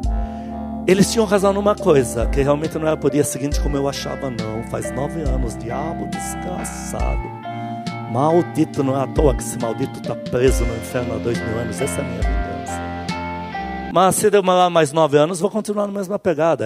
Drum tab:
CC |----------------|----------------|----------------|x---------------|
HH |x---x---x---x---|x---x---x---x---|x---x---x---x---|x---x---x---x---|
TB |----------------|----------------|----------------|----x-------x---|
SD |----o-------o---|----o-------o---|----o-------oooo|----o-------o---|
BD |o---------o-----|o-------o-------|o---------o-----|o-------o-------|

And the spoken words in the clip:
Eles tinham razão numa coisa, que realmente não era por dia seguinte como eu achava, não. Faz nove anos, diabo desgraçado. Maldito, não é à toa que esse maldito está preso no inferno há dois mil anos. Essa é a minha vingança. Mas se demorar mais nove anos, vou continuar na mesma pegada.